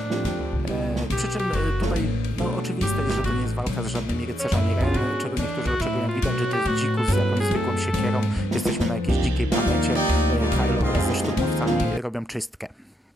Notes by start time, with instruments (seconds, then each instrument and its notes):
Already playing: upright bass A2, steel-string acoustic guitar F3 A3 D4 G4, tenor saxophone D4
0.10 grand piano F3 A3 C4 D4 G4, snare
0.24 upright bass F2, steel-string acoustic guitar F3 A3 D4 G4, kick, snare, hi-hat pedal, ride
0.39 upright bass D2
0.53 upright bass C2, kick
0.67 upright bass C#2, steel-string acoustic guitar C#3 B3 E4 G4, grand piano G3 B3 C#4 E4 G4, kick, ride
0.96 snare
1.10 upright bass B1, steel-string acoustic guitar C#3 B3 E4 G4, tenor saxophone G4, kick, hi-hat pedal, ride
1.39 tenor saxophone G4, ride
1.53 upright bass F#1, steel-string acoustic guitar F#2 E3 A#3 D4, tenor saxophone F#4, kick, ride
1.82 grand piano F#3 A#3 D4 E4 A4, snare
1.96 upright bass A1, steel-string acoustic guitar F#2 E3 A#3 D4, kick, hi-hat pedal, ride
2.24 ride
2.38 upright bass B1, steel-string acoustic guitar B2 F#3 A3 D4, grand piano A3 B3 D4 F#4 A4, kick, ride
2.81 upright bass G1, steel-string acoustic guitar B2 F#3 A3 D4, tenor saxophone G4, kick, hi-hat pedal, ride
3.09 tenor saxophone G4, snare, ride
3.24 upright bass A1, steel-string acoustic guitar B2 F#3 A3, tenor saxophone F#4, kick, ride
3.28 steel-string acoustic guitar D4
3.66 upright bass B1, steel-string acoustic guitar B2 F#3 A3 D4, kick, hi-hat pedal, ride
3.95 snare, ride
4.09 upright bass E2, steel-string acoustic guitar E3 D4 G#4 C#5, kick, ride
4.39 tenor saxophone C#4
4.52 upright bass F#2, steel-string acoustic guitar E3 D4 G#4 C#5, tenor saxophone E4, kick, snare, hi-hat pedal, ride
4.80 grand piano B3 C#4 D4 F#4 G#4, tenor saxophone F4, kick, ride
4.94 upright bass G#2, steel-string acoustic guitar E3 D4 G#4 C#5, tenor saxophone F#4, kick, ride
5.26 tenor saxophone B3
5.37 upright bass E2, steel-string acoustic guitar E3 D4 G#4 C#5, tenor saxophone D4, kick, hi-hat pedal, ride
5.66 tenor saxophone F#4, kick, ride
5.80 steel-string acoustic guitar A2 F#3 B3 C#4, upright bass A2, tenor saxophone E4, kick, ride
6.09 tenor saxophone F4
6.22 steel-string acoustic guitar A2 F#3 B3 C#4, upright bass B2, tenor saxophone F#4, kick, hi-hat pedal, ride
6.51 tenor saxophone G4, ride
6.65 steel-string acoustic guitar A2 F#3 B3 C#4, upright bass A2, tenor saxophone F#4, kick, ride
6.97 tenor saxophone A4
7.08 upright bass G2, steel-string acoustic guitar A2 F#3 B3 C#4, grand piano B3 C#4 E4 F#4 A4, kick, hi-hat pedal, ride
7.12 tenor saxophone B4
7.37 tenor saxophone G#4, ride
7.50 steel-string acoustic guitar F#2 E3 A3 C4, upright bass F#2, grand piano A3 C4 E4 F#4 G#4, kick, ride
7.56 tenor saxophone A4
7.93 steel-string acoustic guitar F#2 E3 A3 C4, upright bass G#2, kick, hi-hat pedal, ride
8.23 ride
8.36 steel-string acoustic guitar G2 F3 B3 D4, upright bass G2
8.51 snare
8.66 muted upright bass stroke, snare
8.79 upright bass F2, steel-string acoustic guitar G2 F3 B3 D4, snare, hi-hat pedal
9.07 grand piano C3 F3 A#3 D4 D#4 G4, kick, crash
9.22 upright bass C2, steel-string acoustic guitar C3 F3 A#3 D#4, kick
9.51 trombone section G3 A#3 F4, trumpet section D#4 A#4 D5 F5, muted upright bass stroke, snare, ride
9.64 upright bass D#2, steel-string acoustic guitar C3 F3 A#3, grand piano F3 A#3 D#4 G4 D5, hi-hat pedal
9.68 steel-string acoustic guitar D#4
9.95 trombone section A#3 D#4 G4, trumpet section D#4 A#4 D5 G5, ride
10.08 upright bass D2, steel-string acoustic guitar C3 F3 A#3 D#4, kick, ride
10.36 trombone section D#3 G3 A#3 D4 F4, trumpet section D#4 A#4 D5 F5
10.52 upright bass C2, steel-string acoustic guitar C3 F3 A#3 D#4, kick, hi-hat pedal, ride
10.80 trombone section D#3 G#3 C4 D#4 F4, trumpet section C4 F4 G#4 D#5, kick, ride
10.93 upright bass F2, grand piano F3 G#3 C4 D#4 G4, steel-string acoustic guitar F3 C4 D#4, kick, ride
10.98 steel-string acoustic guitar G#4
11.09 snare
11.23 trombone section G#3 C4 D#4, trumpet section C4 F4 G#4 D#5, snare
11.37 upright bass D#2, steel-string acoustic guitar F3 C4 D#4 G#4, trombone section G#3 C4 F4, trumpet section D#4 G#4 C5 F5, kick, hi-hat pedal, ride
11.66 grand piano F3 A#3 C4 D4 F4, snare
11.80 upright bass A#1, steel-string acoustic guitar A#2 G#3 C4 D4, kick, ride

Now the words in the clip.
E, przy czym e, tutaj no, oczywiste jest, że to nie jest walka z żadnymi rycerzami Ren, czego niektórzy oczekują. Widać, że to jest dzikus z jakąś zwykłą siekierą. Jesteśmy na jakiejś dzikiej planecie. E, Kylo wraz ze szturmowcami robią czystkę.